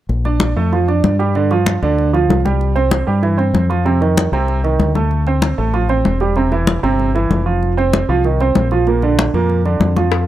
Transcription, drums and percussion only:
0.09 high conga soft
0.25 high conga soft
0.40 high conga medium
0.73 high conga soft
0.88 high conga soft
1.04 high conga medium
1.20 high conga soft
1.35 high conga soft
1.51 high conga soft
1.66 high conga medium
1.83 high conga soft
1.99 high conga soft
2.14 high conga soft
2.30 high conga medium
2.46 high conga medium
2.61 high conga soft
2.76 high conga soft
2.91 high conga medium
3.23 high conga soft
3.39 high conga soft
3.55 high conga medium
3.71 high conga soft
3.86 high conga soft
4.02 high conga soft
4.17 high conga medium
4.33 high conga soft
4.48 high conga soft
4.64 high conga soft
4.80 high conga medium
4.95 high conga medium
5.11 high conga soft
5.27 high conga soft
5.42 high conga medium
5.74 high conga soft
5.89 high conga soft
6.05 high conga medium
6.20 high conga soft
6.36 high conga soft
6.52 high conga soft
6.67 high conga medium
6.84 high conga soft
6.99 high conga soft
7.16 high conga soft
7.31 high conga medium
7.63 high conga soft
7.78 high conga soft
7.93 high conga medium
8.24 high conga soft
8.40 high conga soft
8.55 high conga medium
8.71 high conga soft
8.87 high conga soft
9.02 high conga soft
9.19 high conga medium
9.34 high conga soft
9.49 high conga soft
9.65 high conga soft
9.81 high conga medium
9.97 high conga medium
10.12 high bongo medium
10.12 high conga soft

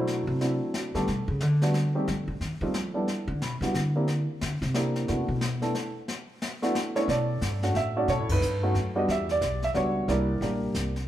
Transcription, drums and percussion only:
0.07 brush sweep medium
0.07 snare soft
0.41 snare soft
0.74 snare medium
0.95 snare soft
1.08 brush sweep medium
1.08 snare soft
1.41 snare medium
1.62 snare soft
1.74 snare soft
2.08 brush sweep soft
2.08 snare soft
2.41 snare soft
2.74 snare medium
3.08 brush sweep medium
3.08 snare soft
3.42 snare medium
3.62 snare soft
3.74 snare soft
4.08 brush sweep medium
4.08 snare medium
4.41 snare medium
4.62 snare soft
4.74 snare medium
4.96 snare soft
5.08 brush sweep medium
5.08 snare soft
5.41 snare medium
5.62 snare soft
5.75 snare soft
6.08 brush sweep soft
6.08 snare medium
6.42 snare medium
6.63 snare soft
6.75 snare medium
6.96 snare soft
7.08 brush sweep soft
7.08 kick soft
7.08 snare soft
7.41 kick soft
7.41 snare medium
7.41 hi-hat pedal medium
7.63 snare soft
7.75 kick soft
7.75 snare soft
8.08 brush sweep medium
8.08 kick soft
8.08 snare soft
8.29 kick medium
8.29 crash medium
8.42 hi-hat pedal medium
8.75 kick soft
8.75 snare soft
9.08 brush sweep soft
9.08 kick soft
9.08 snare soft
9.29 snare soft
9.41 kick soft
9.41 snare medium
9.41 hi-hat pedal soft
9.62 snare soft
9.75 kick soft
9.75 snare soft
10.08 brush sweep soft
10.08 kick soft
10.08 snare soft
10.42 kick soft
10.42 snare soft
10.74 kick soft
10.74 snare medium
10.74 hi-hat pedal medium
10.96 snare soft

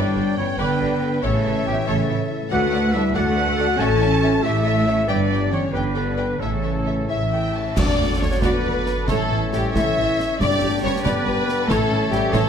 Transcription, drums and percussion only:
7.77 concert bass drum medium
7.77 snare medium
7.77 crash medium
8.42 concert bass drum medium
8.42 snare medium
8.86 snare medium
9.08 concert bass drum medium
9.08 snare medium
9.53 snare medium
9.76 concert bass drum medium
9.76 snare medium
10.20 snare medium
10.41 concert bass drum medium
10.41 snare medium
10.41 crash soft
11.06 concert bass drum medium
11.06 snare medium
11.49 snare medium
11.70 concert bass drum medium
11.70 snare medium
12.12 snare medium
12.33 concert bass drum medium
12.33 snare medium

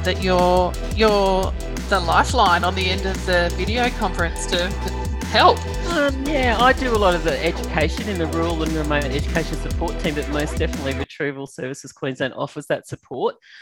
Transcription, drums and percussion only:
0.05 closed hi-hat medium
0.14 snare soft
0.22 closed hi-hat medium
0.30 snare soft
0.40 snare loud
0.40 closed hi-hat medium
0.57 kick medium
0.57 closed hi-hat medium
0.74 closed hi-hat medium
0.83 snare medium
0.91 kick loud
0.91 closed hi-hat medium
1.00 snare soft
1.08 snare loud
1.08 closed hi-hat medium
1.26 closed hi-hat medium
1.43 kick loud
1.43 closed hi-hat medium
1.60 closed hi-hat medium
1.77 snare loud
1.77 closed hi-hat medium
1.86 closed hi-hat soft
1.95 closed hi-hat medium
2.03 snare soft
2.12 closed hi-hat medium
2.29 kick loud
2.29 closed hi-hat medium
2.46 snare loud
2.46 closed hi-hat medium
2.46 open hi-hat medium
2.55 snare soft
2.64 closed hi-hat medium
2.72 closed hi-hat soft
2.81 closed hi-hat medium
2.90 snare soft
2.98 closed hi-hat medium
3.07 snare soft
3.15 snare loud
3.15 closed hi-hat medium
3.33 closed hi-hat medium
3.50 closed hi-hat medium
3.59 snare medium
3.67 kick loud
3.67 closed hi-hat medium
3.76 snare soft
3.84 snare loud
3.84 closed hi-hat medium
4.01 closed hi-hat medium
4.19 kick loud
4.19 closed hi-hat medium
4.36 closed hi-hat medium
4.53 snare loud
4.53 closed hi-hat medium
4.62 closed hi-hat soft
4.71 closed hi-hat medium
4.80 snare soft
4.88 closed hi-hat medium
5.05 kick loud
5.05 closed hi-hat medium
5.22 snare loud
5.22 closed hi-hat medium
5.22 open hi-hat medium
5.32 snare soft
5.39 closed hi-hat medium
5.48 closed hi-hat soft
5.57 closed hi-hat medium
5.66 snare soft
5.74 closed hi-hat medium
5.82 snare soft
5.91 snare loud
5.91 closed hi-hat medium
6.08 kick medium
6.08 closed hi-hat medium
6.25 snare loud
6.25 closed hi-hat medium
6.35 snare medium
6.35 closed hi-hat medium
6.43 kick loud
6.43 snare loud
6.43 closed hi-hat medium
6.52 snare medium
6.52 snare soft
6.52 closed hi-hat medium
6.60 snare loud
6.60 closed hi-hat medium
6.69 kick medium
6.69 snare loud
6.69 closed hi-hat medium
6.77 snare loud
6.77 closed hi-hat medium
6.86 snare loud
6.86 closed hi-hat medium
6.95 kick loud
6.95 closed hi-hat loud
6.95 closed hi-hat medium
6.95 crash medium
7.12 closed hi-hat medium
7.29 snare loud
7.29 closed hi-hat medium
7.39 closed hi-hat soft
7.46 closed hi-hat medium
7.55 snare soft
7.63 closed hi-hat medium
7.80 kick loud
7.80 closed hi-hat medium
7.98 snare loud
7.98 closed hi-hat loud
7.98 open hi-hat medium
8.06 snare soft
8.15 closed hi-hat medium
8.24 closed hi-hat soft
8.33 closed hi-hat medium
8.33 closed hi-hat loud
8.41 snare medium
8.50 closed hi-hat medium
8.59 snare soft
8.67 snare loud
8.67 closed hi-hat medium
8.84 closed hi-hat medium
9.02 closed hi-hat loud
9.02 closed hi-hat medium
9.10 snare medium
9.19 kick loud
9.19 closed hi-hat medium
9.27 snare soft
9.36 snare loud
9.36 closed hi-hat medium
9.36 closed hi-hat loud
9.53 closed hi-hat medium
9.71 kick loud
9.71 closed hi-hat medium
9.88 closed hi-hat medium
10.05 snare loud
10.05 closed hi-hat medium
10.05 closed hi-hat loud
10.13 closed hi-hat soft
10.22 closed hi-hat medium
10.31 snare medium
10.40 closed hi-hat medium
10.56 kick loud
10.56 closed hi-hat medium
10.74 snare loud
10.74 closed hi-hat medium
10.74 open hi-hat medium
10.83 snare soft
10.91 closed hi-hat medium
11.00 closed hi-hat soft

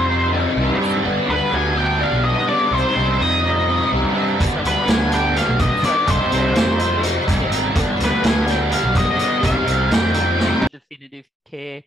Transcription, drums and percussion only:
4.40 kick loud
4.40 closed hi-hat medium
4.65 closed hi-hat medium
4.88 snare medium
4.88 closed hi-hat medium
5.12 closed hi-hat medium
5.36 snare soft
5.36 closed hi-hat medium
5.59 kick medium
5.59 closed hi-hat medium
5.84 closed hi-hat medium
6.07 kick loud
6.07 closed hi-hat medium
6.32 closed hi-hat medium
6.55 snare medium
6.55 closed hi-hat medium
6.79 closed hi-hat medium
7.03 closed hi-hat medium
7.28 kick medium
7.28 closed hi-hat medium
7.52 closed hi-hat medium
7.76 kick loud
7.76 closed hi-hat medium
8.00 snare soft
8.00 closed hi-hat medium
8.24 snare medium
8.24 closed hi-hat medium
8.48 snare soft
8.48 closed hi-hat medium
8.72 closed hi-hat medium
8.95 kick medium
8.95 closed hi-hat medium
9.19 closed hi-hat medium
9.43 kick medium
9.43 closed hi-hat medium
9.67 closed hi-hat medium
9.91 snare medium
9.91 closed hi-hat medium
10.14 closed hi-hat medium
10.40 snare medium
10.62 high tom medium

